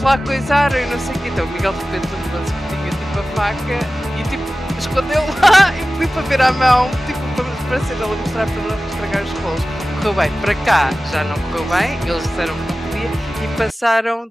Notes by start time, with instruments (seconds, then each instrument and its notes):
Already playing: fingered electric bass D2, overdriven electric guitar F#3
0.03 overdriven electric guitar D3 A3, kick
0.23 fingered electric bass D2, overdriven electric guitar D3 A3 E4, open hi-hat
0.47 fingered electric bass D2, overdriven electric guitar D3 A3
0.68 fingered electric bass E1, overdriven electric guitar E3 G#3 B3 E4 G#4, kick, crash, ride, shaker
0.90 fingered electric bass E1, overdriven electric guitar E3 G#3 B3 E4 G#4, ride, shaker
1.12 fingered electric bass E1, overdriven electric guitar E3 G#3 B3 E4 G#4, snare, ride, shaker
1.35 overdriven electric guitar E3 G#3 B3 E4 G#4, kick, ride
1.46 shaker
1.58 fingered electric bass E1, overdriven electric guitar E3 G#3 B3 E4 G#4, kick, ride, shaker
1.79 fingered electric bass E1, overdriven electric guitar E3 G#3 B3 E4 G#4, ride, shaker
1.91 shaker
2.03 fingered electric bass E1, overdriven electric guitar E3 G#3 B3 E4 G#4, snare, ride, shaker
2.23 fingered electric bass C#2, overdriven electric guitar E3 G#3 B3 E4 G#4, ride, shaker
2.46 fingered electric bass D2, overdriven electric guitar D3 F#3 A3 D4 F#4 A4, kick, ride, shaker
2.68 fingered electric bass D2, overdriven electric guitar D3 F#3 A3 D4 F#4 A4, ride, shaker
2.90 fingered electric bass D2, overdriven electric guitar D3 F#3 A3 D4 F#4 A4, snare, ride, shaker
3.13 overdriven electric guitar D3 F#3 A3 D4 F#4 A4, kick, ride
3.26 shaker
3.36 fingered electric bass D2, overdriven electric guitar D3 F#3 A3 D4 F#4 A4, kick, ride, shaker
3.57 fingered electric bass D2, overdriven electric guitar D3 F#3 A3 D4 F#4 A4, ride, shaker
3.70 shaker
3.81 fingered electric bass D2, overdriven electric guitar D3 F#3 A3 D4 F#4 A4, snare, ride, shaker
4.03 fingered electric bass D2, overdriven electric guitar D3 F#3 A3 D4 F#4 A4, ride, shaker
4.25 fingered electric bass E1, overdriven electric guitar E3 G#3 B3 E4 G#4, kick, ride, shaker
4.47 fingered electric bass E1, overdriven electric guitar E3 G#3 B3 E4, ride, shaker
4.51 overdriven electric guitar G#4
4.68 fingered electric bass E1, overdriven electric guitar E3 G#3 B3 E4 G#4, snare, ride, shaker
4.91 overdriven electric guitar E3 G#3 B3 E4 G#4, kick, ride, shaker
5.02 shaker
5.12 fingered electric bass E1, overdriven electric guitar E3 G#3 B3 E4, kick, ride, shaker
5.16 overdriven electric guitar G#4
5.34 fingered electric bass E1, overdriven electric guitar E3 G#3 B3 E4 G#4, ride, shaker
5.48 shaker
5.58 fingered electric bass E1, overdriven electric guitar E3 G#3 B3 E4 G#4, snare, ride, shaker
5.80 fingered electric bass C#2, overdriven electric guitar E3 G#3 B3 E4 G#4, ride, shaker
6.03 fingered electric bass D2, overdriven electric guitar D3 F#3 A3 D4 F#4 A4, kick, ride, shaker
6.24 fingered electric bass D2, overdriven electric guitar D3 F#3 A3 D4 F#4 A4, ride, shaker
6.37 shaker
6.47 fingered electric bass D2, overdriven electric guitar D3 F#3 A3 D4 F#4 A4, snare, ride, shaker
6.69 overdriven electric guitar D3 F#3 A3 D4 F#4 A4, kick, ride, shaker
6.92 fingered electric bass D2, overdriven electric guitar D3 F#3 A3 D4 F#4 A4, kick, ride, shaker
7.14 fingered electric bass D2, overdriven electric guitar D3 F#3 A3 D4 F#4 A4, ride, shaker
7.34 fingered electric bass D2, overdriven electric guitar D3 F#3 A3 D4 F#4 A4, snare, ride, shaker
7.57 fingered electric bass D2, overdriven electric guitar D3 F#3 A3 D4 F#4 A4, ride, shaker
7.80 fingered electric bass E1, overdriven electric guitar E3 G#3 B3 E4 G#4, kick, crash, shaker
8.02 fingered electric bass E1, overdriven electric guitar E3 G#3 B3 E4 G#4, ride, shaker
8.25 fingered electric bass E1, overdriven electric guitar E3 G#3 B3 E4 G#4, snare, ride, shaker
8.46 overdriven electric guitar E3 G#3 B3 E4 G#4, kick, ride, shaker
8.59 shaker
8.69 fingered electric bass E1, overdriven electric guitar E3 G#3 B3 E4 G#4, kick, ride, shaker
8.92 fingered electric bass E1, overdriven electric guitar E3 G#3 B3 E4 G#4, ride, shaker
9.04 shaker
9.13 fingered electric bass E1, overdriven electric guitar E3 G#3 B3 E4 G#4, snare, ride, shaker
9.35 fingered electric bass E1, overdriven electric guitar E3 G#3 B3 E4 G#4, ride
9.57 fingered electric bass D2, overdriven electric guitar D3 F#3 A3 D4 F#4 A4, kick, ride, shaker
9.79 fingered electric bass D2, overdriven electric guitar D3 F#3 A3 D4 F#4 A4, ride, shaker
10.01 fingered electric bass D2, overdriven electric guitar D3 F#3 A3 D4 F#4 A4, snare, ride, shaker
10.23 overdriven electric guitar D3 F#3 A3 D4 F#4 A4, kick, ride, shaker
10.37 shaker
10.45 fingered electric bass D2, overdriven electric guitar D3 F#3 A3 D4 F#4 A4, kick, ride, shaker
10.67 fingered electric bass D2, overdriven electric guitar D3 F#3 A3 D4 F#4 A4, ride, shaker
10.82 shaker
10.90 fingered electric bass D2, overdriven electric guitar D3 F#3 A3 D4 F#4 A4, snare, ride, shaker
11.12 fingered electric bass F#2, overdriven electric guitar D3 F#3 A3 D4 F#4 A4, ride, shaker
11.35 fingered electric bass E1, overdriven electric guitar E3 G#3 B3 E4 G#4, kick, ride, shaker
11.57 fingered electric bass E1, overdriven electric guitar E3 G#3 B3 E4 G#4, ride, shaker
11.78 fingered electric bass E1, overdriven electric guitar E3 G#3 B3 E4 G#4, snare, ride, shaker
12.01 overdriven electric guitar E3 G#3 B3 E4 G#4, kick, ride, shaker
12.12 shaker
12.23 fingered electric bass E1, overdriven electric guitar E3 G#3 B3 E4 G#4, kick, ride, shaker
12.45 fingered electric bass E1, overdriven electric guitar E3 G#3 B3 E4 G#4, ride, shaker
12.58 shaker
12.67 fingered electric bass E1, overdriven electric guitar E3 G#3 B3 E4 G#4, snare, ride, shaker
12.88 fingered electric bass C#2, overdriven electric guitar E3 G#3 B3 E4, ride, shaker
12.93 overdriven electric guitar G#4
13.10 overdriven electric guitar D3 A3 D4 F#4, kick, shaker
13.14 fingered electric bass D2, ride
13.32 fingered electric bass D2, overdriven electric guitar D3 A3 D4 F#4, shaker
13.36 ride
13.46 shaker
13.55 fingered electric bass D2, overdriven electric guitar D3 A3 D4 F#4, snare, ride, shaker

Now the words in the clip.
lá coisaram e não sei o quê. Então o Miguel de repente lembrou-se que tinha tipo a faca e tipo escondeu lá e pediu para ver à mão, tipo para, para ser ele a mostrar para não estragar os rolos. Correu bem. Para cá já não correu bem, Sim. eles disseram que não podia e passaram